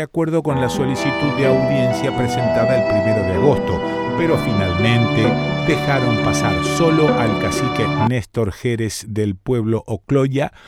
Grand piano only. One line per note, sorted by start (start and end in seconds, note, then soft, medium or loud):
0.49 1.43 E2 soft
0.74 1.11 G3 soft
0.98 1.35 E4 soft
1.21 1.59 B2 soft
1.44 2.37 E2 soft
1.68 2.06 G3 soft
1.92 2.30 E4 soft
2.15 2.54 B2 soft
2.39 3.32 E2 soft
2.63 3.01 G3 soft
2.86 3.24 E4 soft
3.09 3.47 B2 soft
3.34 4.26 E2 soft
3.57 3.95 G3 soft
3.82 4.20 E4 soft
4.06 4.30 B2 soft
4.30 5.23 D2 soft
4.54 4.92 F#3 soft
4.79 5.16 F#4 soft
5.02 5.39 D3 soft
5.24 6.16 D2 soft
5.48 5.85 F#3 soft
5.70 6.08 F#4 soft
5.95 6.32 D3 soft
6.18 7.10 D2 soft
6.41 6.78 F#3 soft
6.65 7.01 F#4 soft
6.87 7.23 D3 soft
7.11 7.98 D2 soft
7.31 7.68 F#3 soft
7.56 7.91 F#4 soft
7.78 8.00 D3 soft
8.00 8.07 C2 soft